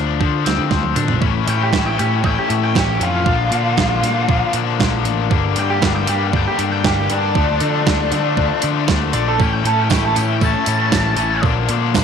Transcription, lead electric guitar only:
1.50 G5
1.63 G4
1.87 G5
1.99 G4
2.26 G5
2.39 G4
2.64 G5
2.79 G4
3.03 F4
5.59 G5
5.70 G4
5.95 G5
6.10 G4
6.36 G5
6.47 G4
6.72 G5
6.86 G4
7.12 D4
9.14 D5
9.28 A4
9.41 G5
9.54 G5
9.67 A4
9.82 G5
9.93 G5
10.05 A4
10.16 G5
10.45 A5

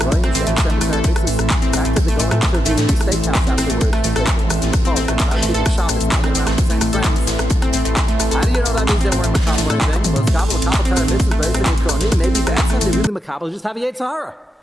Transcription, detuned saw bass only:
0.01 A1
0.35 A1
0.47 A1
0.81 A1
0.93 A1
1.27 A1
1.39 A1
1.74 A1
1.85 A1
2.20 A1
2.31 A2
2.66 A1
2.78 A2
3.12 A1
3.24 A1
3.58 A1
3.70 A1
4.04 A1
4.16 A1
4.50 A1
4.62 A1
4.97 A1
5.08 A1
5.43 A1
5.54 A1
5.89 A1
6.01 A1
6.35 A1
6.47 A1
6.81 A1
6.93 A1
7.27 A1
7.39 A1
7.74 A1
7.85 A1
8.20 A1
8.31 A1
8.66 A1
8.78 A1
9.12 A1
9.24 A1
9.58 A1
9.70 A2
10.04 A1
10.16 A2
10.50 A1
10.62 A1
10.97 A1
11.08 A1
11.43 A1
11.54 A1
11.89 A1
12.01 A1
12.35 A1
12.47 A1
12.81 A1
12.93 A1

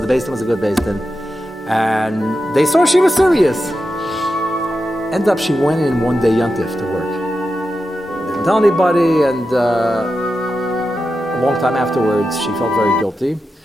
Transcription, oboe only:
Already playing: A4
1.15 A4
2.20 B4
3.71 A4
5.19 A4
6.63 F#4
9.51 F#4
10.97 G4
12.40 G4

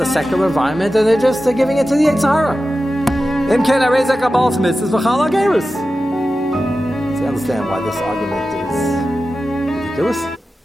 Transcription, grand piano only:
Already playing: C#2 E3 G#3 C#4
0.74 E3 G#3 C#4
1.14 G#4 G#5
1.60 E3 G#3 C#4 E4 E5
2.04 E2 E3 G#3 B3 C#5 C#6
3.20 B4 B5
3.58 A4 A5
3.94 G#4 G#5
4.32 F#2 D#3 A3 B3 F#4 F#5
5.75 A4 A5
6.12 F#4 F#5
6.53 G#1 E3 G#3 B3 D#5 D#6
7.60 C#5 C#6
7.97 B4 B5
8.31 A4 A5
8.67 E2 E3 G#3 B3 G#4 G#5

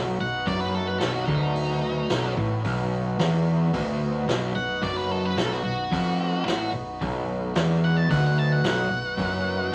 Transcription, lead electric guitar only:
0.21 F#5
0.47 D5
0.60 B4
0.75 A4
0.87 B4
0.99 A4
1.13 F#4
1.26 D#4
4.55 F#5
4.83 D5
4.97 B4
5.11 A4
5.25 B4
5.38 A4
5.52 F#4
5.64 F#4
7.84 F#5
7.97 A5
8.11 F#5
8.27 F#5
8.38 A5
8.52 F#5
8.66 F#5

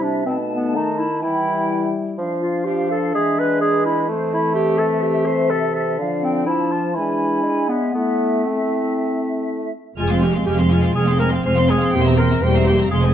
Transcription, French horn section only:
Already playing: G3 E4
0.27 A3 D#4
1.23 G3 E4
2.20 F3 D4
3.14 E3
4.09 C4
5.99 F3 D4
6.96 G#3 D4
7.96 A3 E4
8.46 A3 E4
9.99 G#3
10.97 C4
11.46 C4
12.43 G3
12.91 G#3

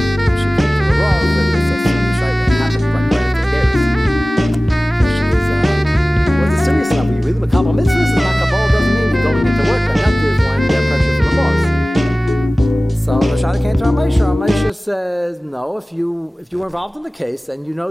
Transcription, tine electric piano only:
Already playing: A#3 C4 F4 A4
1.20 G#3 C#4 F4 F#4
1.52 F#3 G#3 C#4 F4
2.47 B3 C4 D4 F#4
2.55 G4
3.73 A#3 D4 D#4 F4
4.04 A#3 D4 D#4 G4
4.99 A#3 C4 F4 A4
6.25 G#3 C#4 F4 F#4
6.57 G#3 C#4 F#4 F5
6.65 G#4
7.52 B3 C4 D4 F#4
7.61 G4
8.79 A#3 C4 F4 A4
9.10 A#3 C4 F4 F#4
9.19 G4
10.05 A#3 C4 F4 A4
10.57 A#3 C4 F4 A4
11.32 F#3 C#4 F4 G#4
12.26 C#4 F4 F#4 G#4
12.58 C4 D4 G4 B4
13.09 C4 D4 G4 B4
13.84 D4 D#4 F4 A#4

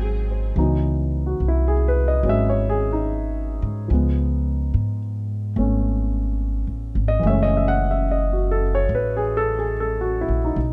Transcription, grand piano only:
Already playing: F#3 G#3 C4 D#4 F#4 C5
0.02 G#4
0.31 C5
0.57 E3 F#3 B3 D#4
1.26 F#4
1.48 E4
1.68 G#4
1.88 B4
2.08 D#5
2.23 F#3 G#3 C#4
2.29 E5
2.50 C#5
2.69 G#4
2.93 D#4
3.88 F3 G#3
3.93 B3
5.56 A3 B3 C#4
7.08 D#5
7.19 E3 G#3
7.26 A3 C#4 E5
7.43 D#5
7.57 E5
7.68 F#5
7.91 E5
8.11 D#5
8.33 F#4
8.51 A4
8.75 C#5
8.95 B4
9.17 G#4
9.37 A4
9.59 G#4
9.80 A4
10.01 F#4
10.21 E4
10.45 D#4

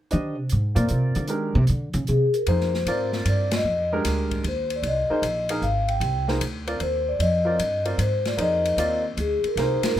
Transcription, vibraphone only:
2.08 G#4
2.34 A#4
2.48 C5
3.29 D5
3.56 D#5
4.48 C5
4.76 D5
4.87 D#5
5.63 F5
5.88 G5
6.80 A#4 C5
7.09 D5
7.21 D#5
8.01 C5
8.28 D5
8.41 D#5
9.20 G#4
9.48 A#4
9.61 C5
9.87 A#4

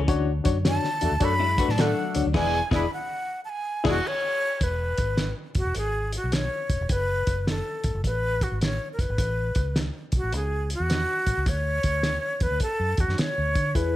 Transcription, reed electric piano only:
0.08 D3 D4 F#4 C#5
0.44 D4 F#4 C#5
0.65 D4 F#4 C#5
1.01 D4 F#4 E5
1.20 D4 F#4 C#5
1.59 D4 F#4 B4
1.78 D4 F#4 A4
2.16 D4 F#4 C#5
2.34 E3 E4 G#4 D5
2.72 E4 G#4 D5
3.84 E4 G#4 D5
13.75 E3 E4 G#4 B4

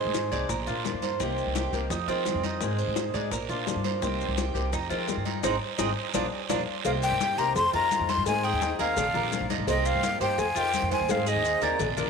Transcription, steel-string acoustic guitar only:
Already playing: D#3 G#3 C4 D#4 G#4
0.31 G#3 C4 D#4 G#4
0.50 muted steel-string acoustic guitar stroke
0.67 A#3 D4 F4
0.85 F3 A#3 D4 F4
1.20 C3 D#3 A#3 C4 G4
1.72 D#3 A#3 C4 G4
1.90 muted steel-string acoustic guitar stroke
2.08 D#3 G#3 C4 F4
2.26 D#3 G#3 C4 F4
2.61 D#3 G#3 C4 D#4 G#4
3.14 G#3 C4 D#4 G#4
3.32 muted steel-string acoustic guitar stroke
3.49 A#3 D4 F4
3.66 F3 A#3 D4 F4
4.01 C3 D#3 A#3 C4 G4
4.54 D#3 A#3 C4 G4
4.72 muted steel-string acoustic guitar stroke
4.90 D#3 G#3 C4 F4
5.07 D#3 G#3 C4 F4
5.43 G#3 C4 D#4
5.79 G#3 C4 D#4
6.14 F3 A#3 D4
6.50 F3 A#3 D4
6.84 C3 D#3 A#3 C4 G4
7.20 D#3 A#3 C4 G4
7.38 D#3 A#3 C4 G4
7.56 muted steel-string acoustic guitar stroke
7.73 D#3 G#3 C4 F4
7.91 D#3 G#3 F4
8.26 D#3 G#3 C4 D#4 G#4
8.62 G#3 C4 D#4 G#4
8.79 G#3 C4 D#4 G#4
8.96 muted steel-string acoustic guitar stroke
9.14 A#3 D4 F4
9.32 F3 A#3 D4 F4
9.67 C3 D#3 A#3 C4 G4
10.02 D#3 A#3 C4 G4
10.21 D#3 A#3 C4 G4
10.38 muted steel-string acoustic guitar stroke
10.55 D#3 G#3 C4 F4
10.73 D#3 G#3 C4 F4
11.09 D#3 G#3 C4 D#4 G#4
11.43 G#3 C4 D#4 G#4
11.62 G#3 C4 D#4 G#4
11.80 muted steel-string acoustic guitar stroke
11.97 A#3 D4 F4

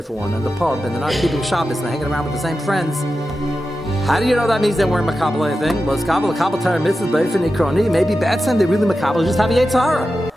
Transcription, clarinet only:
0.19 G4
0.42 A4
0.65 A#4
0.78 C5
0.89 A#4
1.11 A4
1.47 G4
1.58 F4
1.92 D#4
2.03 D4
2.26 F#4
2.48 D4
2.83 F#4
3.16 G4
3.40 F#4
3.86 G4
4.08 A4
4.32 A#4
4.41 C5
4.51 A#4
4.75 A4
5.08 G4
5.19 F#4
5.53 D#4
5.65 D4
5.88 F4
6.10 D4
6.43 F4
6.77 G4
6.99 F4
7.44 G4
7.77 A#4
7.88 D#5
8.34 D#5
8.78 D5
9.01 C5
9.23 C5
9.92 A#4
10.15 A4

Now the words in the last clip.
for one, and the pub, and they're not keeping Shabbos, and hanging around with the same friends, how do you know that means they weren't makabel anything? Well, it's kabel, kabel Torah mitzvahs, beifin ikroni. Maybe be'etzem they really makabel, just have a yetzahara.